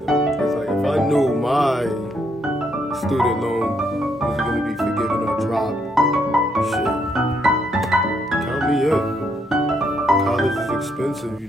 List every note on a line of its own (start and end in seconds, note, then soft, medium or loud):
0.08 0.33 D3 medium
0.08 0.26 F#4 medium
0.08 0.25 A4 medium
0.08 0.25 D5 medium
0.08 0.23 F#5 loud
0.27 0.36 E5 medium
0.39 0.55 F#3 soft
0.39 0.55 A3 soft
0.39 0.55 D4 soft
0.39 0.56 F#4 medium
0.39 0.55 A4 medium
0.39 0.53 D5 medium
0.56 0.66 D5 medium
0.67 0.93 G2 medium
0.67 0.84 G3 soft
0.67 0.85 B3 soft
0.67 0.84 D4 medium
0.67 0.84 G4 medium
0.67 0.83 B4 medium
0.84 0.95 D5 medium
0.97 1.22 A2 medium
0.97 1.13 E3 soft
0.97 1.13 A3 soft
0.97 1.15 C#4 soft
0.97 1.14 C#5 medium
0.97 1.13 E5 medium
0.97 1.12 G5 medium
1.15 1.25 E5 medium
1.27 1.50 D3 medium
1.27 2.29 F#4 medium
1.27 1.84 A4 medium
1.27 2.17 D5 medium
1.56 1.79 E3 medium
1.56 1.80 G4 soft
1.85 2.08 F#3 medium
1.85 2.09 A4 medium
2.15 2.38 E3 medium
2.15 2.39 G4 soft
2.44 2.69 D3 medium
2.44 2.62 F#4 soft
2.44 2.61 F#5 medium
2.44 2.59 F#6 medium
2.61 2.73 E5 soft
2.61 2.71 E6 medium
2.73 2.89 F#3 soft
2.73 2.90 A3 soft
2.73 2.90 D4 soft
2.73 2.90 D5 soft
2.73 2.88 D6 medium
2.91 3.18 D5 soft
2.91 3.19 A5 soft
2.91 3.16 D6 medium
3.03 3.28 F#2 medium
3.20 3.59 B4 medium
3.20 3.59 F#5 medium
3.20 3.55 B5 medium
3.32 3.48 F#3 soft
3.32 3.49 A3 soft
3.32 3.49 D4 soft
3.61 3.86 G2 medium
3.61 3.79 B3 soft
3.61 3.78 C#5 soft
3.61 3.76 C#6 medium
3.79 3.99 D5 medium
3.79 3.97 D6 medium
3.91 4.07 D3 soft
3.91 4.08 B3 soft
3.91 4.08 D4 soft
4.02 4.20 C#5 soft
4.02 4.18 C#6 medium
4.21 4.46 D2 medium
4.21 4.38 D5 medium
4.21 4.36 D6 medium
4.39 4.66 G5 medium
4.39 4.66 D6 medium
4.39 4.64 G6 medium
4.51 4.67 D3 soft
4.51 4.67 B3 soft
4.51 4.68 D4 soft
4.79 5.04 G#2 medium
4.79 4.96 B3 soft
4.79 4.96 E5 medium
4.79 4.94 E6 medium
4.97 5.09 D5 soft
4.97 5.07 D6 medium
5.10 5.25 F3 soft
5.10 5.26 B3 soft
5.10 5.26 D4 soft
5.10 5.26 C#5 medium
5.10 5.24 C#6 medium
5.27 5.55 C#5 medium
5.27 5.54 A5 medium
5.27 5.52 C#6 medium
5.38 5.63 A2 medium
5.38 5.56 C#4 soft
5.56 5.95 A4 medium
5.56 5.95 E5 medium
5.56 5.91 A5 medium
5.67 5.84 G3 soft
5.67 5.84 A3 soft
5.67 5.84 C#4 soft
5.97 6.22 D3 medium
5.97 6.15 F#4 medium
5.97 6.14 B4 medium
5.97 6.12 B5 medium
6.13 6.34 C#5 medium
6.13 6.31 C#6 medium
6.26 6.42 F#3 soft
6.26 6.43 A3 soft
6.26 6.43 D4 soft
6.34 6.54 B4 medium
6.34 6.52 B5 medium
6.55 6.81 A2 medium
6.55 6.73 C#5 medium
6.55 6.70 C#6 medium
6.72 6.85 F#5 medium
6.72 6.83 F#6 medium
6.86 7.02 F#3 soft
6.86 7.02 A3 soft
6.86 7.02 D4 medium
6.86 7.13 E5 medium
6.86 7.13 A5 medium
6.86 7.11 E6 medium
7.15 7.40 B2 medium
7.15 7.32 D#4 medium
7.15 7.43 F#5 medium
7.15 7.43 D#6 medium
7.15 7.40 F#6 medium
7.44 7.61 F#3 soft
7.44 7.61 A3 soft
7.44 7.61 D#4 medium
7.44 7.72 B5 medium
7.44 7.72 F#6 medium
7.44 7.69 B6 medium
7.73 7.99 F#2 medium
7.73 7.91 A5 medium
7.73 7.88 A6 medium
7.92 8.31 B5 medium
7.92 8.31 F#6 medium
7.92 8.27 B6 loud
8.04 8.20 F#3 medium
8.04 8.20 A3 soft
8.04 8.20 D#4 soft
8.31 8.57 E2 medium
8.31 8.50 G#3 soft
8.31 8.60 G#5 medium
8.31 8.60 E6 medium
8.31 8.57 G#6 loud
8.61 8.77 E3 soft
8.61 8.78 B3 soft
8.61 8.78 D4 soft
8.61 8.90 F#5 medium
8.61 8.86 F#6 medium
8.91 9.16 A2 medium
8.91 9.09 C#4 medium
8.91 9.19 E5 medium
8.91 9.19 C#6 medium
8.91 9.16 E6 medium
9.20 9.36 G3 soft
9.20 9.37 A3 soft
9.20 9.37 C#4 soft
9.51 9.76 D3 medium
9.51 9.68 F#4 soft
9.51 9.68 F#5 medium
9.51 9.66 F#6 medium
9.69 9.80 E5 medium
9.69 9.79 E6 medium
9.81 9.97 F#3 soft
9.81 9.97 A3 soft
9.81 9.98 D4 soft
9.81 9.98 D5 medium
9.81 9.96 D6 medium
9.98 10.10 D5 medium
9.98 10.08 D6 medium
10.08 10.34 G2 medium
10.08 10.25 G3 soft
10.08 10.27 B3 soft
10.08 10.26 D4 soft
10.08 10.26 B4 medium
10.08 10.24 B5 medium
10.26 10.38 D5 medium
10.26 10.37 D6 medium
10.38 10.64 A2 medium
10.38 10.55 E3 soft
10.38 10.55 A3 soft
10.38 10.56 C#4 soft
10.38 10.56 G5 medium
10.38 10.54 G6 medium
10.56 10.68 E5 medium
10.56 10.66 E6 medium
10.69 10.94 D3 medium
10.69 10.86 F#4 soft
10.69 11.38 D5 soft
10.69 11.38 A5 soft
10.69 11.38 D6 medium
10.98 11.14 F#3 soft
10.98 11.14 A3 soft
10.98 11.15 D4 soft
11.27 11.38 A2 soft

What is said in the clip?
though. It's like if I knew my student loan was gonna be forgiven or dropped, shit, count me in. College is expensive, you